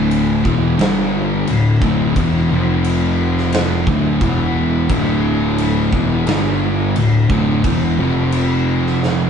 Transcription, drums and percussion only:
0.11 crash
0.45 kick
0.79 snare, crash
1.47 crash
1.82 kick
2.16 kick, crash
2.84 crash
3.38 snare
3.52 snare, crash
3.87 kick
4.21 kick, crash
4.90 kick, crash
5.58 crash
5.93 kick
6.27 snare, crash
6.96 crash
7.30 kick
7.64 kick, crash
8.32 crash
8.86 snare
9.03 snare

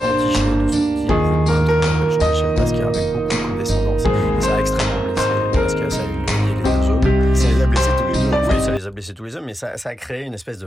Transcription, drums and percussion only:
0.35 clap, tambourine
0.72 tambourine
1.09 kick
1.46 tambourine
1.83 clap, tambourine
2.20 tambourine
2.56 kick, tambourine
2.94 tambourine
3.31 clap, tambourine
3.68 tambourine
4.06 kick
4.43 tambourine
4.80 clap, tambourine
5.17 clap, tambourine
5.53 kick, tambourine
5.90 tambourine
6.28 clap, tambourine
6.65 tambourine
7.02 kick, tambourine
7.40 tambourine
7.76 clap, tambourine
8.14 tambourine
8.51 kick, tambourine

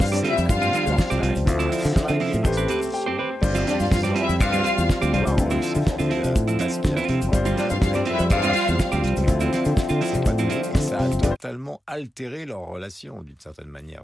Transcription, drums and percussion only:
0.00 kick, snare, shaker
0.12 closed hi-hat, shaker
0.24 closed hi-hat
0.38 closed hi-hat, shaker
0.49 kick, closed hi-hat, shaker
0.62 closed hi-hat, shaker
0.73 closed hi-hat, shaker
0.87 closed hi-hat, shaker
0.98 kick, snare, shaker
1.11 closed hi-hat, shaker
1.23 closed hi-hat
1.35 closed hi-hat, shaker
1.47 kick, closed hi-hat, shaker
1.60 closed hi-hat, shaker
1.72 closed hi-hat, shaker
1.84 closed hi-hat, shaker
1.96 kick, snare, shaker
2.08 closed hi-hat, shaker
2.20 open hi-hat
2.33 closed hi-hat, shaker
2.45 kick, closed hi-hat, shaker
2.57 closed hi-hat, shaker
2.68 closed hi-hat, shaker
2.82 closed hi-hat, shaker
3.43 kick, crash, shaker
3.55 closed hi-hat, shaker
3.67 snare, closed hi-hat, shaker
3.80 closed hi-hat, shaker
3.91 kick, snare, shaker
4.04 closed hi-hat, shaker
4.16 closed hi-hat
4.29 closed hi-hat, shaker
4.41 kick, closed hi-hat, shaker
4.53 closed hi-hat, shaker
4.64 closed hi-hat, shaker
4.78 closed hi-hat, shaker
4.89 kick, snare, shaker
5.02 closed hi-hat, shaker
5.14 closed hi-hat
5.26 closed hi-hat, shaker
5.38 kick, closed hi-hat, shaker
5.50 closed hi-hat, shaker
5.62 closed hi-hat, shaker
5.75 closed hi-hat, shaker
5.87 kick, snare, shaker
5.99 closed hi-hat, shaker
6.11 closed hi-hat
6.24 closed hi-hat, shaker
6.36 kick, closed hi-hat, shaker
6.47 closed hi-hat, shaker
6.59 closed hi-hat, shaker
6.73 closed hi-hat, shaker
6.84 kick, snare, shaker
6.97 closed hi-hat, shaker
7.09 closed hi-hat
7.22 closed hi-hat, shaker
7.33 kick, closed hi-hat, shaker
7.45 closed hi-hat, shaker
7.57 snare, closed hi-hat, shaker
7.70 closed hi-hat, shaker
7.82 kick, snare, shaker
7.94 closed hi-hat, shaker
8.05 closed hi-hat
8.19 closed hi-hat, shaker
8.30 kick, closed hi-hat, shaker
8.42 closed hi-hat, shaker
8.53 closed hi-hat, shaker
8.68 closed hi-hat, shaker
8.79 kick, snare, shaker
8.92 closed hi-hat, shaker
9.04 closed hi-hat
9.16 closed hi-hat, shaker
9.28 kick, closed hi-hat, shaker
9.40 closed hi-hat, shaker
9.53 snare, closed hi-hat, shaker
9.65 closed hi-hat, shaker
9.77 kick, snare, shaker
9.89 closed hi-hat, shaker
10.01 open hi-hat
10.14 closed hi-hat, shaker
10.26 kick, closed hi-hat, shaker
10.38 closed hi-hat, shaker
10.50 closed hi-hat, shaker
10.63 closed hi-hat, shaker
10.75 kick, snare, shaker
10.87 closed hi-hat, shaker
10.99 open hi-hat
11.12 closed hi-hat, shaker
11.23 kick, closed hi-hat, shaker

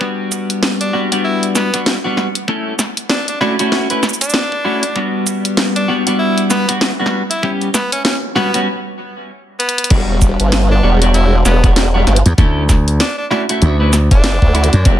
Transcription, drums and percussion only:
0.01 kick
0.32 kick, shaker
0.50 closed hi-hat
0.63 snare
0.81 closed hi-hat
1.12 closed hi-hat
1.43 closed hi-hat
1.55 snare, shaker
1.74 kick, closed hi-hat
1.86 snare
2.17 snare
2.35 closed hi-hat
2.48 kick
2.79 snare, shaker
2.97 closed hi-hat
3.09 snare
3.28 closed hi-hat
3.41 snare
3.59 closed hi-hat
3.72 snare
3.90 closed hi-hat
4.03 snare, shaker
4.09 shaker
4.13 shaker
4.21 kick, closed hi-hat, shaker
4.23 shaker
4.30 shaker
4.34 snare
4.52 kick
4.83 closed hi-hat
4.96 kick
5.27 kick, shaker
5.45 closed hi-hat
5.57 snare
5.76 closed hi-hat
6.07 closed hi-hat
6.38 closed hi-hat
6.50 snare, shaker
6.69 kick, closed hi-hat
6.81 snare
7.06 snare
7.31 closed hi-hat
7.43 kick
7.61 closed hi-hat
7.74 kick, snare, shaker
7.92 closed hi-hat
8.05 snare
8.36 snare
8.54 closed hi-hat
9.60 closed hi-hat
9.69 closed hi-hat
9.78 closed hi-hat
9.84 closed hi-hat
9.90 kick, closed hi-hat, crash
10.21 kick, shaker
10.40 closed hi-hat
10.52 snare, closed hi-hat
11.02 closed hi-hat
11.14 closed hi-hat
11.45 snare, closed hi-hat, shaker
11.64 kick, closed hi-hat
11.76 snare, closed hi-hat
12.07 snare, closed hi-hat
12.16 closed hi-hat
12.26 closed hi-hat
12.38 kick, closed hi-hat
12.69 kick, snare, shaker
12.88 closed hi-hat
13.00 snare, closed hi-hat
13.31 snare
13.49 closed hi-hat
13.62 closed hi-hat
13.93 snare, closed hi-hat, shaker
14.11 kick, closed hi-hat
14.24 snare, closed hi-hat
14.42 kick
14.55 closed hi-hat
14.64 closed hi-hat
14.73 closed hi-hat
14.85 kick, closed hi-hat

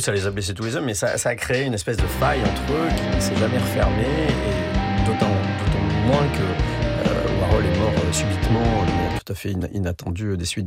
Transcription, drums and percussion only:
0.16 closed hi-hat
0.62 closed hi-hat
1.07 closed hi-hat
1.53 closed hi-hat
1.98 kick, ride, tambourine
2.21 ride, tambourine
2.45 snare, ride, tambourine
2.68 ride, tambourine
2.90 kick, ride, tambourine
3.12 kick, ride, tambourine
3.36 snare, ride, tambourine
3.59 ride
3.83 kick, ride, tambourine
4.05 ride, tambourine
4.29 snare, ride, tambourine
4.52 ride, tambourine
4.74 kick, ride, tambourine
4.98 kick, ride, tambourine
5.21 snare, ride, tambourine
5.43 ride, tambourine
5.67 kick, ride, tambourine
5.90 ride, tambourine
6.13 snare, ride, tambourine
6.36 ride, tambourine
6.59 kick, ride, tambourine
6.82 kick, ride, tambourine
7.05 snare, ride, tambourine
7.27 ride, tambourine
7.51 kick, ride, tambourine
7.74 ride, tambourine
7.97 snare, ride, tambourine
8.19 ride, tambourine
8.42 kick, ride, tambourine
8.65 kick, ride, tambourine
8.77 snare
8.87 snare, ride, tambourine
9.11 ride, tambourine

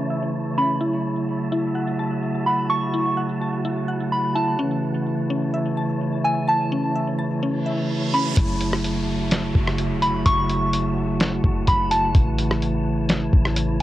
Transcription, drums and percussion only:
8.37 kick, closed hi-hat
8.61 closed hi-hat
8.73 cross-stick
8.84 closed hi-hat
9.31 snare, closed hi-hat
9.55 kick
9.67 cross-stick
9.78 closed hi-hat
10.02 closed hi-hat
10.26 kick, closed hi-hat
10.50 closed hi-hat
10.73 closed hi-hat
11.20 snare, closed hi-hat
11.44 kick
11.67 kick, closed hi-hat
11.91 closed hi-hat
12.15 kick, closed hi-hat
12.38 closed hi-hat
12.51 cross-stick
12.62 closed hi-hat
13.09 snare, closed hi-hat
13.33 kick
13.45 cross-stick
13.56 closed hi-hat

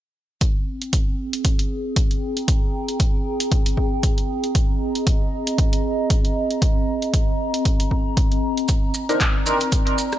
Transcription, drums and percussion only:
0.41 kick, closed hi-hat
0.82 closed hi-hat
0.93 kick, closed hi-hat
1.33 closed hi-hat
1.45 kick, closed hi-hat
1.59 closed hi-hat
1.96 kick, closed hi-hat
2.11 closed hi-hat
2.37 closed hi-hat
2.48 kick, closed hi-hat
2.88 closed hi-hat
3.00 kick, closed hi-hat
3.40 closed hi-hat
3.52 kick, closed hi-hat
3.66 closed hi-hat
3.77 kick
4.03 kick, closed hi-hat
4.18 closed hi-hat
4.44 closed hi-hat
4.55 kick, closed hi-hat
4.95 closed hi-hat
5.07 kick, closed hi-hat
5.47 closed hi-hat
5.58 kick, closed hi-hat
5.73 closed hi-hat
6.10 kick, closed hi-hat
6.25 closed hi-hat
6.51 closed hi-hat
6.62 kick, closed hi-hat
7.02 closed hi-hat
7.14 kick, closed hi-hat
7.54 closed hi-hat
7.65 kick, closed hi-hat
7.80 closed hi-hat
7.91 kick
8.17 kick, closed hi-hat
8.32 closed hi-hat
8.57 closed hi-hat
8.68 kick, closed hi-hat, maracas
8.94 maracas
9.09 closed hi-hat, maracas
9.20 kick, clap, closed hi-hat, maracas
9.46 maracas
9.60 closed hi-hat, maracas
9.72 kick, closed hi-hat, maracas
9.87 closed hi-hat
9.98 maracas
10.12 cross-stick, maracas

